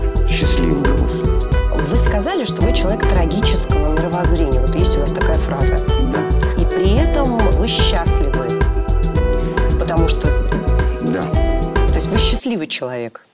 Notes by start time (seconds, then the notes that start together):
Already playing: E3 G3 B3 G4 B4 E5 G5 E6
0.03 E4 G4
0.15 E1 F#4 A4, shaker
0.30 high conga, shaker
0.40 E1 D#3 F#3 B3 B4 D#5 F#5 D#6, kick, low conga, shaker
0.45 F#4
0.58 G4 B4
0.70 F#4 A4, high conga, shaker
0.85 F#1 B4, cross-stick, shaker
0.97 F#4 B4, kick, low conga, shaker
1.13 high conga
1.24 F#1 A4, kick, high conga, low conga, shaker
1.40 shaker
1.52 F#1 B4, kick, shaker
1.79 F#4 A4, cross-stick, high conga, shaker
1.94 A1 B4, high conga, shaker
2.06 F#4 B4, kick, cross-stick, shaker
2.34 F#4 A4, shaker
2.48 high conga, shaker
2.58 E1 E3 G3 C4 E4 C5 E5 G5 E6, kick, low conga, shaker
2.63 F#4
2.70 G4
2.76 G4 B4
2.88 F#4 A4, high conga, shaker
3.03 G1 G4, cross-stick, shaker
3.15 G4 B4, kick, low conga, shaker
3.31 high conga
3.42 E1 A4, kick, cross-stick, high conga, low conga, shaker
3.59 shaker
3.70 E1 G4, kick, shaker
3.97 E4 G4, cross-stick, high conga, shaker
4.12 G4, high conga, shaker
4.24 G1, kick, cross-stick, shaker
4.40 E4 G4
4.52 E1 F#4 A4, shaker
4.67 high conga, shaker
4.77 E1 D3 F#3 A3 A4 D5 F#5 D6, kick, low conga, shaker
4.82 F#4
4.94 G4 B4
5.06 F#4 A4, high conga, shaker
5.21 F#1 A4, cross-stick, shaker
5.34 F#4 B4, kick, low conga, shaker
5.49 high conga
5.61 F#1 F#4, kick, high conga, low conga, shaker
5.77 shaker
5.88 F#1 A4, kick, shaker
6.15 F#4 A4, cross-stick, high conga, shaker
6.30 A1, high conga, shaker
6.42 F#4 B4, kick, cross-stick, shaker
6.58 F#1
6.70 F#4 A4, shaker
6.85 B1, high conga, shaker
6.95 E1 E3 G3 B3 E4 B4 E5 G5 E6, kick, low conga, shaker
7.00 G4
7.13 G4 B4
7.25 F#4 A4, high conga, shaker
7.39 G1 G4, cross-stick, shaker
7.52 G4 B4, kick, low conga, shaker
7.67 high conga
7.79 E1 A4, kick, cross-stick, high conga, low conga, shaker
7.95 shaker
8.06 E1 G4, kick, shaker
8.34 E4 G4, cross-stick, high conga, shaker
8.48 G4, high conga, shaker
8.61 G1, kick, cross-stick, shaker
8.76 E4 G4
8.88 E1 F#4 A4, shaker
9.03 high conga, shaker
9.13 E1 D#3 F#3 B3 B4 D#5 F#5 D#6, kick, low conga, shaker
9.18 F#4
9.31 G4 B4
9.43 F#4 A4, high conga, shaker
9.57 F#1 B4, cross-stick, shaker
9.70 F#4 B4, kick, low conga, shaker
9.86 high conga
9.97 F#1 A4, kick, high conga, low conga, shaker
10.13 shaker
10.25 F#1 B4, kick, shaker
10.52 F#4 A4, cross-stick, high conga, shaker
10.67 A1 B4, high conga, shaker
10.79 F#4 B4, kick, cross-stick, shaker
11.07 F#4 A4, shaker
11.21 high conga, shaker
11.31 E1 E3 G3 C4 E4 C5 E5 G5 E6, kick, low conga, shaker
11.36 G4
11.49 G4 B4
11.61 F#4 A4, high conga, shaker
11.76 G1 G4, cross-stick, shaker
11.88 G4 B4, kick, low conga, shaker
12.04 high conga
12.15 E1 A4, kick, cross-stick, high conga, low conga, shaker
12.31 shaker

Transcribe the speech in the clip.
счастливый груз. Вы сказали, что вы человек трагического мировоззрения. Вот есть у вас такая фраза. Да, И при этом вы счастливы. Потому что... да. То есть вы счастливый человек.